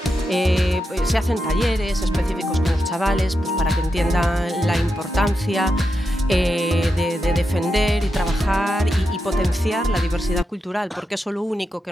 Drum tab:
CC |x---------------|----------------|----------------|----------------|
HH |xxoxxxoxxxoxxxox|xxoxxxoxxxoxxxox|xxoxxxoxxxoxxxox|xxoxxxoxxxoxxxox|
SH |xxxxxxxxxxxxxxxx|xxxxxxxxxxxxxxxx|xxxxxxxxxxxxxxxx|xxxxxxxxxxxxxxxx|
CP |----x-------x---|----x-------x---|----x-------x---|----x-----------|
SD |----o-------o---|----o-------o---|----o-------o---|----o-------oooo|
BD |o---o---o---o---|o---o---o---o---|o---o---o---o---|o---o---o---o---|

CC |----------------|
HH |xxoxxxoxxxoxxxox|
SH |xxxxxxxxxxxxxxxx|
CP |----x-------x---|
SD |----o-------o---|
BD |o---o---o---o---|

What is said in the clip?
se hacen talleres específicos con los chavales pues para que entiendan la importancia de, defender y trabajar y, y potenciar la diversidad cultural, porque eso lo único que